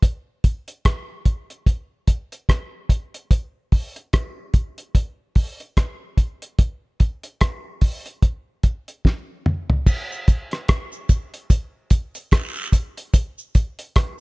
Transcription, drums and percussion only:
0.03 kick, closed hi-hat
0.44 kick, closed hi-hat
0.68 closed hi-hat
0.85 kick, cross-stick, closed hi-hat
1.25 kick, closed hi-hat
1.50 closed hi-hat
1.66 kick, closed hi-hat
2.07 kick, closed hi-hat
2.32 closed hi-hat
2.49 kick, cross-stick, closed hi-hat
2.89 kick, closed hi-hat
3.14 closed hi-hat
3.31 kick, closed hi-hat
3.72 kick, open hi-hat
3.96 closed hi-hat
4.13 kick, cross-stick, closed hi-hat
4.54 kick, closed hi-hat
4.78 closed hi-hat
4.95 kick, closed hi-hat
5.35 kick, open hi-hat
5.60 closed hi-hat
5.77 kick, cross-stick, closed hi-hat
6.17 kick, closed hi-hat
6.42 closed hi-hat
6.59 kick, closed hi-hat
7.00 kick, closed hi-hat
7.23 closed hi-hat
7.41 kick, cross-stick, closed hi-hat
7.81 kick, open hi-hat
8.06 closed hi-hat
8.22 kick, closed hi-hat
8.63 kick, closed hi-hat
8.88 closed hi-hat
9.05 kick, snare
9.46 mid tom
9.70 floor tom
9.86 kick, crash, cabasa
10.12 cabasa
10.28 kick, closed hi-hat, cabasa
10.51 cross-stick, closed hi-hat
10.68 kick, cross-stick, closed hi-hat
10.92 cabasa
11.09 kick, closed hi-hat, cabasa
11.34 closed hi-hat
11.50 kick, closed hi-hat, cabasa
11.90 kick, closed hi-hat, cabasa
12.15 closed hi-hat, cabasa
12.31 kick, cross-stick, closed hi-hat, long guiro
12.56 cabasa
12.72 kick, closed hi-hat, cabasa
12.97 closed hi-hat
13.14 kick, closed hi-hat, cabasa
13.38 cabasa
13.55 kick, closed hi-hat, cabasa
13.79 closed hi-hat
13.96 kick, cross-stick, closed hi-hat

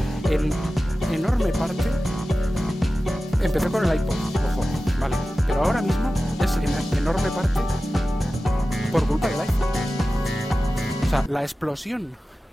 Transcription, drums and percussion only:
0.25 kick, shaker
0.39 shaker
0.51 open hi-hat, shaker
0.64 cross-stick, high conga, shaker
0.77 kick, snare, shaker
0.89 shaker
1.02 open hi-hat, shaker
1.16 shaker
1.28 kick, shaker
1.41 shaker
1.54 open hi-hat, shaker
1.66 shaker
1.79 kick, snare, shaker
1.92 shaker
2.05 open hi-hat, shaker
2.18 shaker
2.30 kick, shaker
2.43 shaker
2.56 open hi-hat, shaker
2.69 cross-stick, high conga, shaker
2.82 kick, snare, shaker
2.95 shaker
3.07 open hi-hat, shaker
3.21 shaker
3.33 kick, shaker
3.47 shaker
3.59 open hi-hat, shaker
3.73 shaker
3.84 kick, snare, shaker
3.98 shaker
4.10 open hi-hat, shaker
4.24 shaker
4.36 kick, shaker
4.49 shaker
4.61 open hi-hat, shaker
4.74 cross-stick, high conga, shaker
4.87 kick, snare, shaker
5.01 shaker
5.12 open hi-hat, shaker
5.26 shaker
5.38 kick, shaker
5.52 shaker
5.64 open hi-hat, shaker
5.77 shaker
5.89 kick, snare, shaker
6.04 shaker
6.15 open hi-hat, shaker
6.29 shaker
6.41 kick, shaker
6.53 cross-stick, shaker
6.66 open hi-hat, shaker
6.79 cross-stick, high conga, shaker
6.92 kick, snare, shaker
7.05 shaker
7.18 open hi-hat, shaker
7.32 shaker
7.44 kick, shaker
7.57 high conga, shaker
7.69 open hi-hat, shaker
7.82 shaker
7.95 kick, snare, shaker
8.08 shaker
8.21 open hi-hat, shaker
8.34 low conga, shaker
8.46 kick, shaker
8.59 shaker
8.72 open hi-hat, shaker
8.84 cross-stick, high conga, shaker
8.97 kick, snare, shaker
9.10 shaker
9.22 open hi-hat, shaker
9.36 shaker
9.48 kick, shaker
9.62 shaker
9.74 open hi-hat, shaker
9.87 shaker
9.99 kick, snare, shaker
10.12 shaker
10.24 open hi-hat, shaker
10.38 shaker
10.40 shaker
10.51 kick, shaker
10.64 shaker
10.76 open hi-hat, shaker
10.90 cross-stick, high conga, shaker
11.02 kick, snare, shaker
11.16 shaker

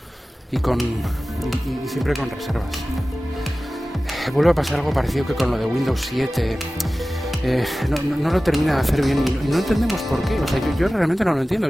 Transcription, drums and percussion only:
0.56 kick
0.80 finger snap
1.04 kick
1.53 finger snap, kick
2.01 kick
2.15 finger snap
2.49 kick
2.74 finger snap
2.98 kick
3.46 finger snap, kick
3.95 kick
4.09 finger snap
4.43 kick
4.67 finger snap
4.91 kick
5.40 finger snap, kick
5.88 kick
6.03 finger snap
6.37 kick
6.61 finger snap
6.85 kick
7.33 finger snap, kick
7.82 kick
7.96 finger snap
8.29 kick, tambourine, djembe tone, high conga
8.54 finger snap, tambourine, djembe tone
8.68 tambourine, high conga
8.78 kick, tambourine
8.93 tambourine, djembe tone
9.02 tambourine, djembe slap, high conga
9.17 tambourine, djembe tone
9.26 finger snap, kick, tambourine
9.41 tambourine, high conga, low conga
9.51 tambourine, djembe tone
9.66 tambourine
9.75 kick, tambourine, djembe tone
9.89 finger snap, tambourine
9.99 tambourine
10.14 tambourine, djembe tone
10.23 kick, tambourine, high conga
10.38 tambourine, djembe tone
10.48 finger snap, tambourine, low conga
10.62 tambourine, djembe slap, high conga
10.72 kick, tambourine, djembe tone
10.87 tambourine

